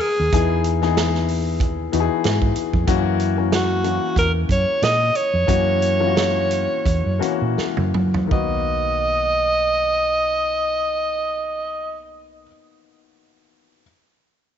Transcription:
Already playing: F#3 B3 D#4 F#4 A4 B4
0.00 G#4, open hi-hat
0.20 D#2
0.32 E2 E3 B3 D#4 G#4, kick, closed hi-hat
0.64 closed hi-hat
0.82 E3 B3 D#4 G#4, snare
0.97 snare, closed hi-hat
1.14 snare
1.28 open hi-hat
1.60 D#2, kick, closed hi-hat
1.92 E2 E3 B3 D#4 F#4, closed hi-hat
2.00 G#4
2.24 G#2, snare, closed hi-hat
2.42 kick
2.56 closed hi-hat
2.73 F2, kick
2.87 F#2 E3 A#3 C#4 F#4, kick, closed hi-hat
3.20 closed hi-hat
3.37 E3 A#3 C#4 F#4
3.52 F#4, snare, closed hi-hat
3.84 E3 A#3 C#4 F#4, closed hi-hat
4.16 E2 A#4, kick, closed hi-hat
4.49 F#2 C#5, kick, closed hi-hat
4.82 A#2 D#5, snare, closed hi-hat
5.15 C#5, closed hi-hat
5.34 F2
5.47 F#2 E3 A#3 C#4 F#4, kick, closed hi-hat
5.82 closed hi-hat
5.99 E3 A#3 C#4 F4
6.07 F#4
6.17 snare, closed hi-hat
6.51 closed hi-hat
6.86 E2, kick, closed hi-hat
7.06 F#2
7.19 E3 A#3 C#4 F#4, closed hi-hat
7.42 A#2
7.58 muted fingered electric bass stroke, snare
7.77 F#2, high tom
7.94 F#3, mid tom
8.14 floor tom
8.27 D#3 A#3 B3
8.31 B1 F#4 D#5, kick

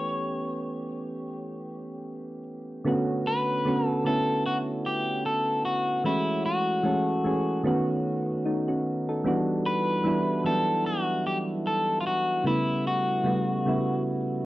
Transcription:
Already playing: E3 A3 B3 C#4 G4 C#5
2.84 D3 A3 B3 C#4 F#4
3.27 B4
3.65 D3 A3 B3 C#4 F#4
3.86 A4
4.04 D3 A3 B3 C#4 E4 A4
4.46 F#4
4.86 G4
5.26 A4
5.66 F#4
6.04 E3 G#3 A3 C#4 E4 F#4
6.46 F#4
6.83 E3 G#3 A3 C#4 A4
7.24 E3 G#3 A3 C#4 G#4
7.64 D#3 A3 B3 C#4 F#4
8.45 A3 D#4
8.68 C#4 F#4
9.09 D#4 A4
9.24 E3 G3 B3 D4 F#4
9.66 B4
10.04 E3 G3 B3 D4 E4
10.44 E3 F#3 B3 D4 E4 A4
10.51 G3
10.86 F#4
11.27 G4
11.67 A4
12.01 F4
12.07 F#4
12.44 C#3 G3 A3 B3 E4
12.87 F#4
13.23 C#3 G3 A3 B3 F#4
13.65 C#3 G3 A3 B3 E4

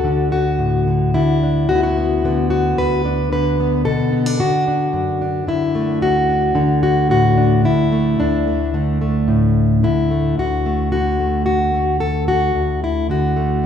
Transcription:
Already playing: D2 F#4 A4
0.04 D3
0.32 F#4
0.59 A2
0.87 D3
1.14 D3 E4
1.43 D4
1.69 D2 D3 B3 F#4
1.75 E4
1.83 F#4
1.98 B3
2.24 D3 B3
2.50 F#4
2.78 D2 B4
3.05 D4
3.32 D3 B4
3.60 B3
3.85 B2 A4
4.12 B3
4.26 D4
4.39 D3 F#4
4.68 D4
4.93 F#2
5.22 D4
5.47 D3 E4
5.75 A3
6.01 D2 F#4
6.29 D4
6.55 D3 D4
6.83 F#4
7.09 A2 F#4
7.37 D4
7.64 D3 E4
7.92 A3
8.19 D2 D4
8.47 A3
8.74 D3 A3
9.01 A3
9.28 A2
9.83 D3 E4
10.11 A3
10.38 D2 F#4
10.66 A3
10.92 D3 F#4
11.20 A3
11.46 F#4
11.75 A3
12.00 A4
12.28 F#4
12.55 D2
12.84 E4
13.10 D3 F#4
13.37 A3

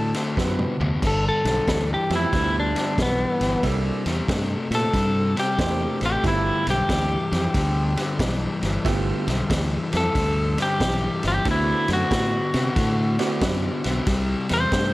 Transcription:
Already playing: A2 D3 A3 A5
0.14 D3 A3, snare, ride
0.37 F#2 D3 B3 C4 E4 F#4 B4, kick, snare
0.59 mid tom
0.80 D2 D3 B3, floor tom
1.02 G1 G2 D3, kick, snare, crash
1.07 A4
1.29 A4
1.45 B1 G2 D3, snare, ride
1.68 D2 G2 E3, kick, snare, ride
1.94 G4
2.10 F2 G2 E3 F3 A3 B3 E4 G4, snare, ride
2.16 E4
2.32 D2 G2 D3, kick, snare, ride
2.60 D4
2.75 G2 D3, snare, ride
2.98 B1 G2 E3, kick, snare, ride
3.02 B3
3.40 G1 G2 E3, snare, ride
3.63 C2 C3 G3 A#3 C4 D4 E4 A4, kick, snare, ride
4.06 E2 C3 G3, snare, ride
4.28 G2 C3 A3, kick, snare, ride
4.71 A#2 C3 A3, snare, ride
4.75 A4
4.94 G2 C3 G3, kick, snare, ride
5.36 C3 G3 G4, snare, ride
5.59 E2 C3 A3 A#3 C4 D4 E4 C5, kick, snare, ride
6.01 A1 C3 A3, snare, ride
6.06 G4
6.23 G1 G2 D3 A3 B3 E4 F4 G4, kick, snare, ride
6.28 E4
6.66 B1 G2 D3, snare, ride
6.70 G4
6.88 D2 G2 E3, kick, snare, ride
7.32 F2 G2 E3, snare, ride
7.54 D2 G2 D3, kick, snare, ride
7.96 G2 D3, snare, ride
8.19 B1 G2 E3, kick, snare, ride
8.62 G1 G2 E3, snare, ride
8.85 G1 G2 D3 A3 B3 E4 F4 G4, kick, snare, ride
9.27 B1 G2 D3, snare, ride
9.50 D2 G2 E3, kick, snare, ride
9.92 F2 G2 E3, snare, ride
9.97 A4
10.15 D2 G2 D3, kick, snare, ride
10.58 G2 D3, snare, ride
10.62 G4
10.80 B1 G2 E3, kick, snare, ride
11.23 G1 G2 E3, snare, ride
11.28 G4
11.45 D2 D3 A3 B3 C4 D4 E4 F#4, kick, snare, ride
11.51 E4
11.88 F#2 D3 A3, snare, ride
11.93 F#4
12.11 A2 D3 B3, kick, snare, ride
12.54 C3 D3 B3, snare, ride
12.76 A2 D3 A3, kick, snare, ride
13.19 D3 A3 B3 C4 D4 E4 F#4, snare, ride
13.41 F#2 D3 B3, kick, snare, ride
13.84 B1 D3 B3, snare, ride
14.07 C2 C3 G3, kick, snare, ride
14.49 E2 C3 G3, snare, ride
14.54 C5
14.72 G2 C3 A3, kick, snare, ride

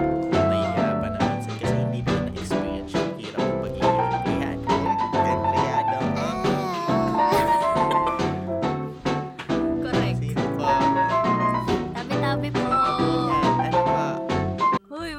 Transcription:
Already playing: D2 D3 E3 F#3 A3 C4 F#4 A4 F5
0.32 F#2 D3 A3 C4 F#4 A4 E5, snare, hi-hat pedal
0.61 F5, snare
0.76 G2 D3 F#3 A3 B3 D4 F#4 G4 E5, brush sweep, snare
1.19 A2 D3 F#3 B3 D4 G4 G5, snare, hi-hat pedal
1.48 snare
1.63 B2 D3 F#3 A3 B3 D4 F#4 G4, brush sweep, snare
2.07 F#2 D3 F#3 B3 D4 G4, snare, hi-hat pedal
2.36 snare
2.50 E2 E3 G3 D4 E4 F#4 B4, brush sweep, snare
2.94 D2 E3 G3 D4 E4 B4, snare, hi-hat pedal
3.23 snare
3.37 C2 E3 G3 B3 C4 E4 A4, brush sweep, snare
3.80 B1 E3 G3 C4 E4 A4 C5 G#5, snare, hi-hat pedal
3.84 A5
3.98 A#4 G5
4.10 G5, snare
4.25 A1 E3 G3 B3 C#4 E4 A4, brush sweep, snare
4.67 G1 E3 G3 C#4 E4 A4 A#5, snare, hi-hat pedal
4.71 B5
4.86 A5
4.98 B5, snare
5.12 F#1 D3 F#3 A3 C4 E4 F#4 A4 A5, brush sweep, snare
5.30 B5
5.44 A5
5.54 A1 D3 A3 C4 F#4 A4 A#5, snare, hi-hat pedal
5.59 B5
5.74 A5
5.88 G5
6.00 G1 D3 F#3 A3 B3 D4 G4, brush sweep, snare
6.43 D2 D3 F#3 B3 D4 G4, snare, hi-hat pedal
6.73 snare
6.86 C2 C3 E3 G3 A3 C4 D4 E4 A4, brush sweep, snare
7.14 D5 A5, muted upright bass stroke
7.19 A#5
7.31 E2 C3 E3 G3 C4 E4 A4 D5 A#5, snare, hi-hat pedal
7.47 D5 A#5
7.60 E5 C6, snare
7.74 D2 D3 F#3 A3 C4 E4 F#4 A4 A5 C6, brush sweep, snare
7.91 A5 C6
8.06 D6
8.18 F#2 D3 A3 C4 F#4 A4, snare, hi-hat pedal
8.47 F#3 C4 E4
8.62 E2 D3 A3 C4 F#4 A4, brush sweep, snare
9.05 D2 D3 A3 C4 F#4 A4, snare, hi-hat pedal
9.49 C2 C3 E3 G3 B3 D4 E4 G4, brush sweep, snare
9.92 B1 C3 G3 B3 E4 G4, snare, hi-hat pedal
10.36 A1 C#3 E3 G3 A3 B3 C#4 G4, brush sweep, snare
10.64 C#5 A5
10.68 A#5
10.79 A#1 C#3 E3 A3 C#4 G4 C#5 A#5, snare, hi-hat pedal
10.96 C#5 A#5
11.09 E5 C6, snare
11.23 B1 B2 F#3 A3 D#4 F#4 D#5 C6, brush sweep, snare
11.39 D#5 C6
11.54 B5
11.67 D#2 B2 F#3 A3 D#4 F#4, snare, hi-hat pedal
11.97 snare
12.10 B1 B2 E3 F#3 G3 B3 D4 G4, brush sweep, snare
12.54 D2 B2 E3 B3 D4 G4, snare, hi-hat pedal
12.71 E6
12.82 C#6, snare
12.86 D6
12.98 C2 C3 E3 G3 B3 D4 E4 G4, brush sweep, snare
13.30 C6
13.42 B1 C3 G3 B3 E4 G4 A#5, snare, hi-hat pedal
13.59 G5
13.71 C5 A5, snare
13.85 D2 D3 F#3 A3 C4 E4 F#4 A4, brush sweep, snare
14.29 F#2 D3 A3 C4 F#4 A4, snare, hi-hat pedal
14.58 C6, muted upright bass stroke, snare
14.72 G2 D3 F#3 B3 D4 G4, brush sweep, snare

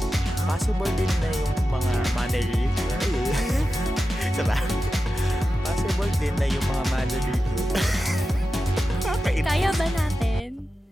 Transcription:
Already playing: E3 A3 F#4 C#5 F#5 A5
0.02 A3 C#4 E4 F#4, closed hi-hat, shaker
0.13 F#2, kick, snare, clap, closed hi-hat, shaker
0.26 E2, snare
0.37 F#2 F#3, open hi-hat, shaker
0.50 F#1, closed hi-hat, shaker
0.61 F#2, kick, closed hi-hat, shaker
0.74 F#3
0.85 F#1 A3 C#4 E4 F#4, snare, mid tom, open hi-hat, shaker
0.98 F#2, snare, closed hi-hat, shaker
1.09 E2, kick, snare, clap, closed hi-hat, shaker
1.22 F#3, cross-stick, snare, mid tom
1.33 F#1, open hi-hat, shaker
1.46 F#2, closed hi-hat, shaker
1.57 F#3, kick, closed hi-hat, shaker
1.70 mid tom
1.81 F#1 F#2, open hi-hat, shaker
1.93 E2 A3 C#4 E4 F#4, closed hi-hat, mid tom, shaker
2.05 F#3, kick, snare, clap, closed hi-hat, shaker
2.18 F#1, snare, open hi-hat
2.29 F#2, kick, open hi-hat, shaker
2.42 F#3, closed hi-hat, shaker
2.53 kick, closed hi-hat, shaker
2.66 F#2
2.77 F#1 E2 A3 C#4 E4 F#4, snare, clap, open hi-hat, shaker
2.90 F#3, closed hi-hat, shaker
3.01 F#1, kick, snare, clap, closed hi-hat, mid tom, shaker
3.14 F#2, cross-stick, snare
3.25 F#1 F#3, open hi-hat, shaker
3.38 closed hi-hat, shaker
3.49 F#2, kick, closed hi-hat, shaker
3.62 E2, closed hi-hat, mid tom
3.73 F#1 F#3, open hi-hat, shaker
3.86 F#1 A3 C#4 E4 F#4, closed hi-hat, shaker
3.97 F#2, kick, snare, clap, closed hi-hat, shaker
4.09 F#3, snare
4.21 F#2, open hi-hat, shaker
4.34 F#2, closed hi-hat, shaker
4.45 E2, kick, closed hi-hat, shaker
4.58 F#3
4.69 F#1 A3 C#4 E4 F#4, snare, mid tom, open hi-hat, shaker
4.82 F#2, snare, closed hi-hat, shaker
4.93 F#3, kick, snare, clap, closed hi-hat, shaker
5.06 cross-stick, snare, mid tom
5.17 F#1 F#2, open hi-hat, shaker
5.30 E2, closed hi-hat, shaker
5.42 F#3, kick, closed hi-hat, shaker
5.54 F#1, mid tom
5.65 F#1 F#2, open hi-hat, shaker
5.78 F#3 A3 C#4 E4 F#4, closed hi-hat, mid tom, shaker
5.89 kick, snare, clap, closed hi-hat, shaker
6.02 F#2, snare, open hi-hat, shaker
6.13 E2 F#2, kick, open hi-hat, shaker
6.26 F#3, closed hi-hat, shaker
6.38 F#1, kick, closed hi-hat, shaker
6.50 F#2, snare
6.61 F#1 F#2, snare, clap, open hi-hat, shaker
6.74 closed hi-hat, shaker
6.85 F#2, kick, snare, clap, closed hi-hat, mid tom, shaker
6.98 A2, cross-stick, snare
7.10 F#1 C#3, open hi-hat, shaker
7.22 closed hi-hat, shaker
7.33 F#1 C#4, kick, closed hi-hat, shaker
7.46 F#2, closed hi-hat, mid tom
7.57 F#1 F#3, open hi-hat, ride, shaker
7.70 A3 C#4 E4 F#4, closed hi-hat, shaker
7.81 F#2, kick, snare, clap, closed hi-hat, shaker
7.94 E2, snare
8.05 F#2 F#3, open hi-hat, ride, shaker
8.17 F#1, closed hi-hat, shaker
8.29 F#2, kick, closed hi-hat, shaker
8.42 F#3
8.53 F#1 A3 C#4 E4 F#4, snare, mid tom, open hi-hat, ride, shaker
8.65 F#2, snare, closed hi-hat, shaker
8.77 E2, kick, snare, clap, closed hi-hat, shaker
8.90 F#3, cross-stick, snare, mid tom
9.01 F#1, open hi-hat, ride, shaker
9.14 F#2, closed hi-hat, shaker
9.24 F#3, kick, closed hi-hat, shaker
9.26 shaker
9.38 mid tom
9.49 F#1 F#2, open hi-hat, ride, shaker
9.62 E2 A3 C#4 E4 F#4, closed hi-hat, mid tom, shaker
9.73 F#3, kick, snare, clap, closed hi-hat, shaker
9.86 F#1, snare, open hi-hat
9.97 F#2, kick, open hi-hat, ride, shaker
10.10 F#3, closed hi-hat, shaker
10.22 kick, closed hi-hat, shaker
10.34 F#2

